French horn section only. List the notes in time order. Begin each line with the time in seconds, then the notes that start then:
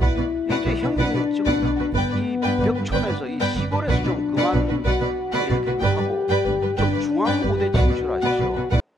0.00 E4
0.97 D4
1.94 B3
2.93 B3
3.89 D4
4.86 F#4
5.82 G4
6.79 D4
7.43 G4
7.76 F#4
8.72 E4